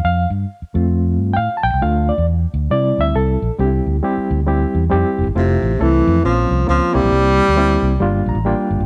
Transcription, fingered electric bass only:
X:1
M:4/4
L:1/16
Q:"Swing" 1/4=136
K:F
V:1 name="Fingered electric bass" clef=bass
F,,2 G,,2 z2 F,,4 G,,2 A,, z B,,, C,, | D,,3 E,,3 D,,2 C,2 D,,2 C,,2 B,,, z | C,,2 D,,2 z2 D,,4 E,,2 F,, z F,,, G,,, | F,,,2 A,,,2 C,,2 F,,2 B,,,2 C,,2 _D,, z C,, B,,, |
C,,3 D,,3 C,,2 G,,,2 B,,, A,,,2 z G,,, G,,, |]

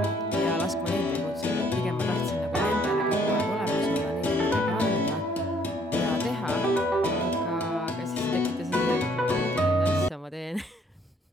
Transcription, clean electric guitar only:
X:1
M:4/4
L:1/8
Q:"Swing" 1/4=214
K:A
V:1 name="Clean electric guitar"
E6 z2 | z8 | z2 [GB] [GB] [E=G] [EG] [^G,E] [G,E] | A6 z A |
B A E6 | z6 z =G | B =G E6 | z6 B c- |
c B c2 ^d4 |]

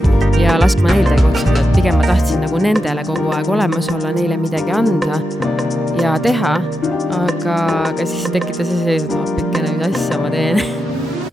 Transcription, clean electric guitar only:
X:1
M:4/4
L:1/16
Q:"Swing 16ths" 1/4=106
K:Cdor
V:1 name="Clean electric guitar"
z [EG] [GB] z [Bd] z [GB] [Ac] z [GB] [EG] z3 [GB] z | z16 | z16 | z16 |
z16 |]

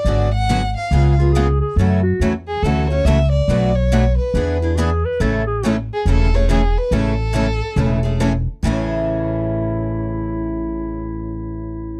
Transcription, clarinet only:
X:1
M:4/4
L:1/16
Q:"Swing" 1/4=140
K:A
V:1 name="Clarinet"
z8 z2 ^E2 G2 G2 | A2 F3 z8 z3 | z8 z2 E2 G2 B2 | A2 G3 z8 z3 |
z16 | E16- | E16 |]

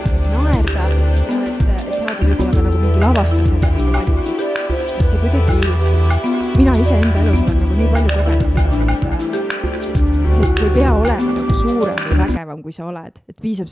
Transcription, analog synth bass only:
X:1
M:4/4
L:1/8
Q:"Swing 16ths" 1/4=97
K:Dmix
V:1 name="Analog synth bass" clef=bass
D,,4 z A,,, z D,, | E,,4 B,,, D,, z2 | E,,4 z E,,3 | D,,4 A,,, C,, z2 |
D,,4 z A,,, z D,, |]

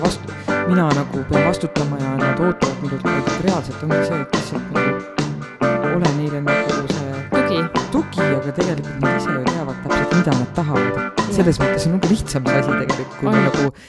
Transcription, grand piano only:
X:1
M:4/4
L:1/16
Q:1/4=70
K:Ddor
V:1 name="Grand piano"
z2 [DGBd] z3 [DGBd] z3 [DFAd] z3 [DFAd] z | z2 [DGBd] z3 [DGBd] z3 [DFAd] z3 [DFAd] z | z2 [DGBd] z3 [DGBd] [Bd] z2 [DFAd] z3 [DFAd] z | z2 [DGBd] z3 [DGBd] [Bd] z2 [DFAd] z3 [DFAd] z |]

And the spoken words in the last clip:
vastu, mina nagu pean vastutama ja nad ootavad minult, vaid et reaalselt ongi see, et lihtsalt nagu ole neile nagu see tugi. tugi, aga tegelikult nad ise ju teavad täpselt, mida nad tahavad, et ja. selles mõttes on nagu lihtsam see asi tegelikult, kui on. me nagu